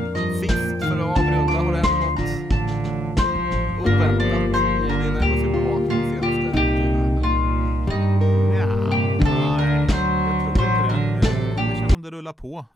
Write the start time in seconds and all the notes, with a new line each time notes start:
Already playing: F2 A#2 D4 A#4 F5
0.14 G2 F3 D#5, snare
0.48 A#2 F3 G5, kick, snare
0.80 A2 D#3 F5, snare
1.15 D2 D3 F3 D4 F4 A5, kick, snare
1.48 F3 D4 D6, snare
1.83 F3 C6, muted steel-string acoustic guitar stroke, kick, snare
2.01 snare
2.16 A1 D3 F4 A#5, snare
2.50 A1 D3 A5, kick, snare
2.67 snare
2.84 A2, snare
3.17 D2 F3 C5, muted steel-string acoustic guitar stroke, kick, snare
3.35 C2
3.51 A1, snare
3.69 G1
3.83 G1 G2 D3 G3 A#3 F4 A#4
4.19 F3 D5
4.52 F3 C5, muted steel-string acoustic guitar stroke
4.86 D3 A#4
5.20 D2 A#2 G3 G4
5.54 F4
5.88 A#2 F4, muted steel-string acoustic guitar stroke
6.21 A#2 F4 G4
6.53 C2 A#2 C3 D#4 G4
7.21 A#2 F4, muted steel-string acoustic guitar stroke
7.87 G2 G3 D#4
8.21 A#4
8.53 A#2
8.87 C3
8.91 A#2 G4
9.19 D2 D3 D4, kick
9.24 C3 A4
9.59 D3 A#4
9.88 F#3, muted steel-string acoustic guitar stroke, kick, snare
9.93 C5
10.55 A1 F#3 C5, kick
10.89 D3 A#4
11.22 C3 A4, muted steel-string acoustic guitar stroke, kick, snare
11.56 A#2 D4 G4
11.89 G1 G2 G3, kick, snare